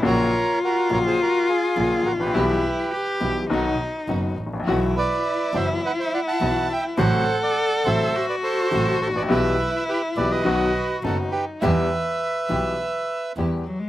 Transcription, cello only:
\new Staff \with { instrumentName = "Cello" } { \time 4/4 \key e \minor \tempo 4 = 104 f'1 | e'4 g'4 dis'4. r8 | e'1 | a'2 fis'2 |
e'2 fis'4 dis'4 | r2. r8 fis16 gis16 | }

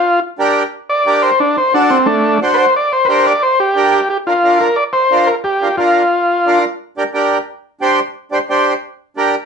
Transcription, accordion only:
\new Staff \with { instrumentName = "Accordion" } { \time 4/4 \key g \minor \tempo 4 = 178 r4 <d' g' bes'>8 r4. <d' g' bes'>8 r8 | r4 <d' fis' a'>8 r4. <d' fis' c''>8 r8 | r4 <d' g' bes'>8 r4. <d' g' bes'>8 r8 | r8 <d' f' bes'>8 <d' f' bes'>8 r4. <d' f' bes'>8 r8 |
r8 <d' f' bes'>8 <d' f' bes'>8 r4. <d' f' bes'>8 r8 | r8 <d' g' bes'>8 <d' g' bes'>8 r4. <d' g' c''>8 r8 | r8 <d' g' c''>8 <d' g' c''>8 r4. <d' g' bes'>8 r8 | }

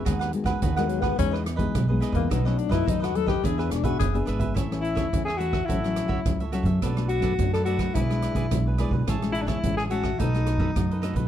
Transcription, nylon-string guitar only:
\new Staff \with { instrumentName = "Nylon-string guitar" } { \time 4/4 \key e \major \tempo 4 = 106 << { <gis b fis'>8 <gis b fis'>8 r16 <gis b fis'>8. <gis b dis'>8 r16 <gis b dis'>8 <gis b dis'>8. | <fis a dis'>16 <fis a dis'>8 <fis a dis'>8. <fis a dis'>16 r16 <b d' gis'>8. <b d' gis'>8 <b d' gis'>8. | \key a \major <e a cis'>16 <e a cis'>8. <e a cis'>16 r16 <e a cis'>16 r16 <fis cis' e'>16 <fis cis' e'>8. <fis cis' e'>16 r16 <fis cis' e'>8 | <a d' fis'>16 <a d' fis'>8. <a d' fis'>8 <a d' fis'>8 <gis d' e'>16 <gis d' e'>8. <gis d' e'>8 <gis d' e'>8 |
<gis cis' e'>16 <gis cis' e'>8. <gis cis' e'>8 <gis cis' e'>16 r16 <a dis' fis'>16 <a dis' fis'>8. <a dis' fis'>16 r16 <a dis' fis'>8 | } \\ { dis4 dis4 e4 b,4 | b,4 fis,4 e4 b,4 | a,4 e4 a,4 a,4 | b,4 fis4 b,4 b,4 |
a,4 e4 b,4 fis4 | } >> }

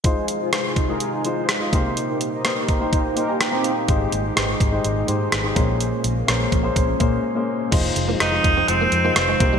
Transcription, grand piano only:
\new Staff \with { instrumentName = "Grand piano" } { \time 4/4 \key f \minor \tempo 4 = 125 << { r2. r8 c8~ | c4 r8 bes''8 g''8. aes''16 g''8 f''8 | aes,4. r2 bes,8~ | bes,4 r2. |
r2. r8 c8 | } \\ { <aes ees' f' c''>4 <aes ees' f' c''>8. <aes ees' f' aes'>8. <aes ees' f' c''>8. <aes ees' f' ees''>16 <bes ees' g' c''>8~ | <bes ees' g' c''>8. r16 <bes ees' g' c''>8. <bes ees' g' c''>8. <bes ees' g' c''>8. <bes ees' g' c''>8. | <aes ees' g' c''>4 <aes ees' g' c''>8. <aes ees' g' c''>8. <aes ees' g' c''>8. <aes ees' g' c''>16 <bes des' aes' c''>8~ | <bes des' aes' c''>8. r16 <bes des' aes' c''>8. <bes des' aes' c''>8. <bes des' aes' c''>8. <bes des' aes' c''>8. |
<aes ees' f' c''>8. <aes ees' f' c''>8 <aes ees' f' c''>8. <aes ees' f' c''>8. <aes ees' f' c''>8. <bes ees' g' c''>8 | } >> }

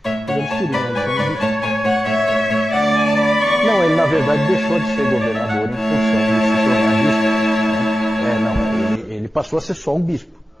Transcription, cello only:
\new Staff \with { instrumentName = "Cello" } { \clef bass \time 6/8 \key a \major \tempo 4. = 78 a,8 a,8 a,8 gis,8 gis,8 gis,8 | a,8 a,8 a,8 a,8 a,8 a,8 | d,4. e,4. | a,2~ a,8 r8 |
a,2.~ | a,2. | }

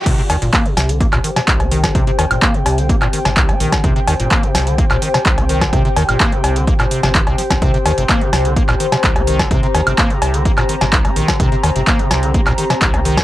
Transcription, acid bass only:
\new Staff \with { instrumentName = "Acid bass" } { \clef bass \time 4/4 \key c \minor \tempo 4 = 127 c16 c16 ees16 bes,16 bes16 c16 c16 d16 bes16 bes,16 ees16 c16 c,16 c'16 ees16 d16 | c16 c16 ees16 bes,16 bes16 c16 c16 d16 bes16 bes,16 ees16 c16 c,16 c'16 ees16 d16 | c16 c16 ees16 bes,16 bes16 c16 c16 d16 bes16 bes,16 ees16 c16 c,16 c'16 ees16 d16 | c16 c16 ees16 bes,16 bes16 c16 c16 d16 bes16 bes,16 c16 c16 ees16 c16 f16 c'16 |
c16 c16 ees16 c16 bes16 c16 c16 d16 bes16 bes,16 ees16 c16 c,16 c'16 ees16 d16 | c16 c16 ees16 c16 bes16 c16 c16 d16 bes16 bes,16 ees16 c16 c,16 c'16 ees16 d16 | c16 c16 ees16 c16 bes16 c16 c16 d16 bes16 bes,16 ees16 c16 c,16 c'16 ees16 d16 | }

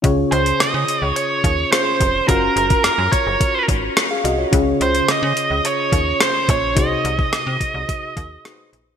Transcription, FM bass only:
\new Staff \with { instrumentName = "FM bass" } { \clef bass \time 4/4 \key des \major \tempo 4 = 107 des,8 des,8 des16 des16 r16 des,16 r8 ees,8 r8 f,,8 | ges,,8 ges,,8 ges,16 ges,16 r16 ges,,16 r8 aes,,8 r8 c,8 | des,8 des,8 des16 des16 r16 des,16 r8 ees,8 r8 bes,,8 | c,8 c,8 c16 c16 r16 c,16 r8 ees,8 r8 bes,,8 | }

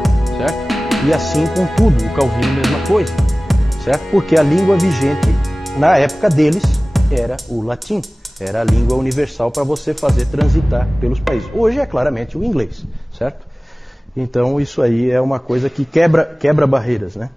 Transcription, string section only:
\new Staff \with { instrumentName = "String section" } { \time 4/4 \key fis \mixolydian \tempo 4 = 139 <e, e b gis' b'>1~ | <e, e b gis' b'>1 | <fis, fis cis' gis' ais'>1~ | <fis, fis cis' gis' ais'>1 |
r1 | r1 | r1 | r1 | }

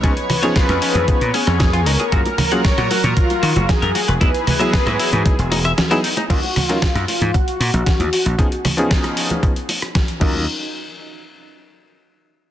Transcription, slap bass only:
\new Staff \with { instrumentName = "Slap bass" } { \clef bass \time 4/4 \key ees \minor \tempo 4 = 115 des,16 r4 f,16 r16 f,16 r16 bes,16 r16 f,8. des,16 r16 | ges,16 r4 bes,16 r16 bes,16 r8 ees16 ges,,16 r16 ges,16 r16 e,,16 | r4 r16 gis,16 r16 gis,16 r16 e,,8. r4 | ees,16 r4 ges,16 r16 aes,16 r8 bes,16 bes,,16 r16 ees,16 r16 bes,,16 |
r2. r8 ees,8 | r1 | }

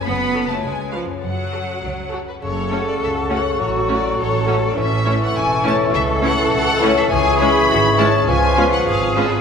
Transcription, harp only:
\new Staff \with { instrumentName = "Harp" } { \time 2/4 \key fis \minor \tempo 4 = 102 << { r2 | r2 | fis,16 cis'16 fis'16 a'16 fis''16 a''16 cis''16 a'16 | a,16 cis'8 a'16 fis''16 a''16 cis''16 a'16 |
a,16 cis'16 e'16 a'16 e''16 a''16 cis''16 a'16 | cis16 cis'16 e'16 a'16 e''16 a''16 cis''16 a'16 | \key cis \phrygian cis16 cis'16 e'16 gis'16 e''16 gis''16 cis''16 gis'16 | cis16 b16 eis'16 gis'16 eis''16 gis''16 b'16 gis'16 | } \\ { <fis, cis' fis' a'>4 <cis cis' eis' b'>4 | <fis, cis' fis' a'>2~ | <fis, cis' fis' a'>2~ | <fis, cis' fis' a'>2~ |
<fis, cis' fis' a'>2 | r2 | r2 | r2 | } >> }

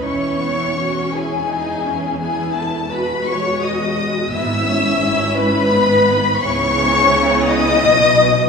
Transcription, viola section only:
\new Staff \with { instrumentName = "Viola section" } { \time 3/4 \key e \major \tempo 4 = 85 << { e'4 fis'8 e'4. | e'4 fis'2 | e'4 e'4 dis'4 | \key cis \minor e'2. | } \\ { cis'8 b8 cis'4 dis'8 cis'8 | b4 gis2 | b8 cis'4. b4 | b2. | } >> }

